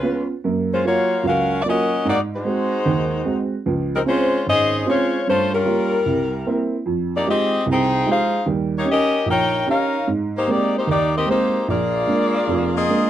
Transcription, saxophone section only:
0.00 0.28 G#3 medium
0.00 0.28 C#4 medium
0.00 0.28 F4 medium
0.00 0.28 B4 medium
0.74 0.85 G#3 medium
0.74 0.85 C#4 medium
0.74 0.85 F4 medium
0.74 0.85 C5 medium
0.87 1.23 A#3 medium
0.87 1.23 F4 medium
0.87 1.23 F#4 medium
0.87 1.23 C#5 medium
1.27 1.62 C#4 medium
1.27 1.62 F#4 medium
1.27 1.61 A#4 medium
1.27 1.61 F5 loud
1.63 1.66 D5 medium
1.69 2.07 C#4 medium
1.69 2.07 F#4 medium
1.69 2.07 A#4 medium
1.69 2.07 D#5 medium
2.09 2.20 A#3 medium
2.09 2.20 D#4 medium
2.09 2.20 F#4 medium
2.09 2.21 D5 loud
2.36 3.50 G#3 medium
2.36 3.50 D#4 medium
2.36 3.50 F#4 medium
2.36 3.50 C5 medium
3.96 4.01 G3 medium
3.96 4.01 C4 medium
3.96 4.01 D#4 medium
3.96 4.01 A#4 medium
4.08 4.44 G#3 medium
4.08 4.44 C#4 medium
4.08 4.44 F4 medium
4.08 4.45 C5 medium
4.50 4.85 C#4 medium
4.50 4.85 G#4 medium
4.50 4.85 C5 medium
4.50 4.85 D#5 loud
4.90 5.25 G#3 medium
4.90 5.25 F4 medium
4.90 5.25 C5 medium
4.90 5.25 C#5 medium
5.29 5.52 A3 medium
5.29 5.52 C#4 medium
5.29 5.52 F4 medium
5.29 5.52 C5 loud
5.54 6.70 G3 medium
5.54 6.03 C#4 medium
5.54 6.03 F4 medium
5.54 6.70 A#4 medium
7.16 7.28 A#3 medium
7.16 7.27 D#4 medium
7.16 7.27 G4 medium
7.16 7.27 D5 medium
7.31 7.66 C4 medium
7.31 7.66 G4 medium
7.31 7.66 G#4 medium
7.31 7.66 D#5 medium
7.72 8.09 D#4 medium
7.72 8.10 G#4 medium
7.72 8.10 C5 medium
7.72 8.09 G5 loud
8.11 8.47 D#4 medium
8.11 8.46 G#4 medium
8.11 8.46 C5 medium
8.11 8.46 F5 loud
8.78 8.89 A#3 medium
8.78 8.89 D#4 medium
8.78 8.89 G4 medium
8.78 8.89 C#5 medium
8.91 9.27 C#4 medium
8.91 9.27 G4 medium
8.91 9.27 A#4 medium
8.91 9.27 D#5 medium
9.31 9.66 D#4 medium
9.31 9.66 A#4 medium
9.31 9.66 C#5 medium
9.31 9.66 G5 loud
9.71 10.09 D#4 medium
9.71 10.09 A#4 medium
9.71 10.09 C#5 medium
9.71 10.09 F5 loud
10.38 10.48 A#3 medium
10.38 10.48 D#4 medium
10.38 10.48 G4 medium
10.38 10.49 C5 medium
10.51 10.76 A#3 medium
10.51 10.76 D#4 medium
10.51 10.76 G4 medium
10.51 10.76 D5 loud
10.77 10.89 A#3 medium
10.77 10.89 D#4 medium
10.77 10.89 G4 medium
10.77 10.88 C5 medium
10.91 11.14 A#3 medium
10.91 11.14 D#4 medium
10.91 11.14 G4 medium
10.91 11.14 D5 medium
11.17 11.28 C4 medium
11.17 11.28 G4 medium
11.17 11.28 A#4 medium
11.17 11.28 D#5 medium
11.31 11.67 A#3 medium
11.31 11.67 D#4 medium
11.31 11.67 G4 medium
11.31 11.67 C5 medium
11.70 12.76 A#3 medium
11.70 12.76 F4 medium
11.70 12.75 G#4 medium
11.70 12.89 D5 medium
12.76 13.10 A#3 medium
12.76 13.10 F4 medium
12.76 13.10 G#4 medium
12.76 13.10 D#5 loud

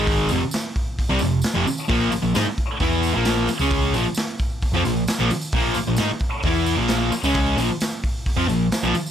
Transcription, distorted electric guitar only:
0.00 0.29 G#2 medium
0.00 0.29 D#3 medium
0.00 0.30 G#3 medium
0.31 0.41 F2 medium
0.31 0.41 C3 loud
1.09 1.20 C3 loud
1.09 1.20 G3 medium
1.20 1.39 F2 medium
1.20 1.39 C3 medium
1.54 1.65 F2 medium
1.54 1.65 C3 loud
1.67 muted distorted electric guitar stroke medium
1.88 2.10 A#2 medium
1.88 2.11 F3 medium
1.88 2.12 A#3 loud
2.12 muted distorted electric guitar stroke medium
2.22 2.34 A#2 medium
2.22 2.34 F3 medium
2.34 2.45 G#3 medium
2.34 2.45 D#4 loud
2.45 muted distorted electric guitar stroke medium
2.81 3.14 E3 medium
2.81 3.14 B3 loud
2.81 3.15 E4 loud
3.14 3.48 A#2 medium
3.14 3.48 F3 medium
3.14 3.48 A#3 loud
3.49 muted distorted electric guitar stroke medium
3.60 3.93 C#3 medium
3.60 3.93 G#3 medium
3.60 3.94 C#4 loud
3.95 4.05 A#2 medium
3.95 4.05 F3 loud
4.74 4.84 F3 medium
4.74 4.85 C4 loud
4.85 5.03 A#2 medium
4.85 5.03 F3 medium
5.19 5.30 A#2 medium
5.19 5.30 F3 loud
5.32 muted distorted electric guitar stroke medium
5.54 5.75 A#2 medium
5.54 5.76 F3 medium
5.54 5.77 A#3 loud
5.76 muted distorted electric guitar stroke medium
5.87 5.99 A#2 medium
5.87 5.98 F3 medium
5.98 6.09 G#3 medium
5.98 6.09 D#4 loud
6.10 muted distorted electric guitar stroke medium
6.45 6.76 E3 medium
6.45 6.77 B3 loud
6.45 6.78 E4 loud
6.77 7.11 A#2 medium
6.77 7.11 F3 loud
6.77 7.12 A#3 medium
7.12 muted distorted electric guitar stroke medium
7.24 7.56 C#3 medium
7.24 7.58 G#3 medium
7.24 7.58 C#4 loud
7.57 7.68 A#2 medium
7.57 7.69 F3 loud
8.37 8.47 F3 loud
8.37 8.48 C4 loud
8.48 8.67 A#2 medium
8.48 8.67 F3 medium
8.83 8.94 A#2 medium
8.83 8.95 F3 loud
8.95 muted distorted electric guitar stroke medium

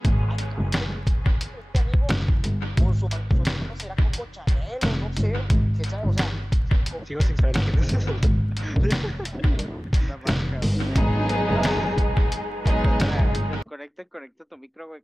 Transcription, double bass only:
0.05 0.49 G#1 medium
0.58 2.06 F#1 medium
2.10 2.38 F#1 loud
2.44 2.72 G1 medium
2.78 3.22 G#1 loud
3.31 4.78 F1 medium
4.83 5.11 F1 medium
5.17 5.45 G1 medium
5.50 5.95 G#1 loud
6.04 7.51 G1 medium
7.55 7.84 G1 loud
7.89 8.18 G1 medium
8.23 8.67 G#1 loud
8.76 10.24 F1 medium
10.28 10.56 F1 medium
10.62 10.91 G1 medium
10.96 11.40 G#1 loud
11.49 12.97 F#1 medium
13.01 13.29 F#1 medium
13.35 13.62 G1 medium

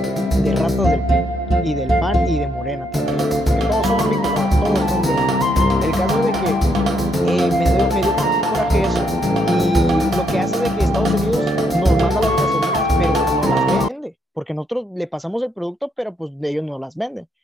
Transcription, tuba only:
0.00 0.24 C2 medium
0.32 0.76 C2 medium
0.84 0.94 F2 medium
1.09 1.20 F2 medium
1.50 1.60 F2 medium
1.89 1.99 F2 medium
2.14 2.25 F2 medium
2.94 3.39 D2 medium
3.47 3.69 A1 medium
3.99 4.21 D2 medium
4.52 4.63 D2 medium
4.65 4.87 D2 medium
4.89 5.01 B1 medium
5.04 5.49 C2 medium
5.57 5.79 C2 loud
6.09 6.31 C#2 medium
6.61 6.76 E2 medium
6.75 6.97 C#2 medium
6.98 7.10 E2 medium
7.13 7.58 F2 loud
7.66 7.88 C2 loud
8.18 8.41 A#1 medium
8.70 8.86 F2 medium
8.84 9.06 A#1 medium
9.07 9.20 E2 medium
9.23 9.68 A1 loud
9.75 9.98 E2 loud
10.28 10.50 A1 medium
10.81 10.96 E2 medium
10.94 11.16 A1 medium
11.17 11.30 A1 medium
11.33 11.77 D2 medium
11.85 12.08 C2 loud
12.38 12.60 C#2 medium
12.90 13.05 E2 medium
13.04 13.26 C#2 loud
13.27 13.39 D2 medium
13.42 13.87 C2 loud

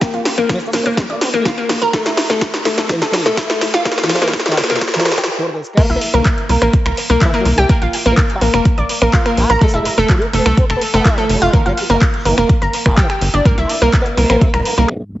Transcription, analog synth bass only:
0.14 0.21 A#1 medium
0.38 0.45 A#1 medium
0.73 0.81 A#1 medium
0.86 0.93 F1 medium
1.10 1.17 A#1 medium
1.34 1.41 A#1 medium
1.69 1.77 A#1 loud
1.82 1.89 A#1 medium
2.06 2.13 F1 medium
2.30 2.37 F1 medium
2.65 2.73 F1 medium
2.78 2.85 C2 medium
3.02 3.09 F1 medium
3.26 3.33 F1 medium
3.61 3.69 F1 loud
3.74 3.81 F1 medium
3.98 4.05 G1 medium
4.22 4.29 G1 medium
4.57 4.65 G1 medium
4.70 4.77 F1 medium
4.94 5.01 G1 medium
5.18 5.25 G2 medium
5.90 5.97 C2 medium
6.14 6.21 C2 medium
6.49 6.57 C2 medium
6.62 6.69 A#1 medium
6.86 6.93 C2 medium
7.10 7.17 C2 medium
7.45 7.53 C2 loud
7.58 7.65 C2 medium
7.82 7.89 A#1 medium
8.06 8.13 A#1 medium
8.41 8.49 A#1 medium
8.54 8.61 F1 medium
8.78 8.85 A#1 medium
9.02 9.09 A#1 medium
9.37 9.45 A#1 medium
9.50 9.57 A#1 medium
9.74 9.81 F1 medium
9.98 10.05 F1 medium
10.33 10.41 F1 medium
10.46 10.53 C2 medium
10.70 10.77 F1 medium
10.94 11.01 F1 medium
11.29 11.37 F1 loud
11.42 11.49 F1 medium
11.66 11.73 G1 medium
11.90 11.97 G1 medium
12.25 12.33 G1 medium
12.38 12.45 F1 medium
12.62 12.69 G1 medium
12.86 12.93 G1 medium
13.21 13.29 G1 loud
13.34 13.41 G1 medium
13.58 13.65 C2 medium
13.82 13.89 C2 medium
14.17 14.25 C2 medium
14.30 14.37 A#1 medium
14.54 14.61 C2 medium
14.78 14.85 C2 medium

